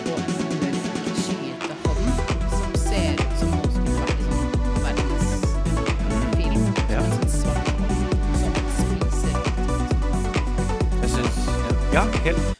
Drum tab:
CC |----------------|x---------------|----------------|----------------|
HH |xxoxxxoxxxox----|xxoxxxoxxxoxxxox|xxoxxxoxxxoxxxox|xxoxxxoxxxoxxxox|
CP |--------------x-|----x-------x---|----x-------x---|----x-------x---|
SD |oooooooooooo----|----------------|----------------|----------------|
CG |-----o----o-----|-----o----o---o-|-----o----o---oo|-----o----o---o-|
BD |----------------|o---o---o---o---|o---o---o-o-o---|o---o---o---o---|

CC |----------------|----------------|----------------|
HH |xxoxxxoxxxoxxxox|xxoxxxoxxxoxxxox|xxoxxxoxxxoxxxox|
CP |----x-------x---|----x-------x---|----x-------x---|
SD |----------------|----------------|----------------|
CG |-----o----o---oo|-----o----o---o-|-----o----o---oo|
BD |o---o---o-o-o---|o---o---o---o---|o---o---o-o-o---|